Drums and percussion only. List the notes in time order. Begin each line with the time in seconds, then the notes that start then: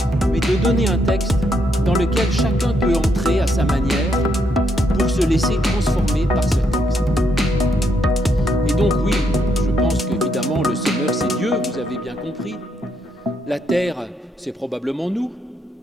0.12 low conga
0.21 kick, closed hi-hat, high conga
0.43 snare, closed hi-hat
0.65 closed hi-hat
0.77 high conga
0.87 closed hi-hat
1.08 kick
1.21 closed hi-hat
1.30 kick, closed hi-hat
1.42 high conga
1.52 closed hi-hat
1.73 closed hi-hat
1.86 low conga
1.95 closed hi-hat, high conga
2.17 snare, closed hi-hat
2.39 closed hi-hat, low conga
2.51 high conga
2.60 closed hi-hat
2.95 closed hi-hat
3.04 kick, closed hi-hat
3.16 high conga
3.26 closed hi-hat
3.47 closed hi-hat
3.60 low conga
3.69 kick, closed hi-hat, high conga
3.91 snare, closed hi-hat
4.13 closed hi-hat
4.25 high conga
4.34 closed hi-hat
4.56 kick
4.68 closed hi-hat
4.78 kick, closed hi-hat
4.90 high conga
5.00 closed hi-hat
5.21 closed hi-hat
5.34 low conga
5.43 closed hi-hat, high conga
5.65 snare, closed hi-hat
5.86 closed hi-hat, low conga
5.99 high conga
6.08 closed hi-hat
6.42 closed hi-hat
6.52 kick, closed hi-hat
6.64 high conga
6.73 closed hi-hat
6.95 closed hi-hat
7.07 low conga
7.16 kick, closed hi-hat, high conga
7.38 snare, closed hi-hat
7.60 closed hi-hat
7.73 high conga
7.82 closed hi-hat
8.04 kick
8.16 closed hi-hat
8.25 kick, closed hi-hat
8.38 high conga
8.47 closed hi-hat
8.69 closed hi-hat
8.81 low conga
8.91 closed hi-hat, high conga
9.12 snare, closed hi-hat
9.34 closed hi-hat, low conga
9.47 high conga
9.56 closed hi-hat
9.90 closed hi-hat
9.99 closed hi-hat
10.12 high conga
10.21 closed hi-hat
10.34 closed hi-hat
10.43 closed hi-hat
10.55 low conga
10.65 closed hi-hat, high conga
10.86 snare, closed hi-hat
11.08 closed hi-hat
11.21 closed hi-hat, high conga
11.30 closed hi-hat
11.64 closed hi-hat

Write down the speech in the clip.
mais de donner un texte dans lequel chacun peut entrer à sa manière pour se laisser transformer par ce texte. Et donc oui, je pense qu'évidemment le semeur c'est Dieu, vous avez bien compris. La terre c'est probablement nous.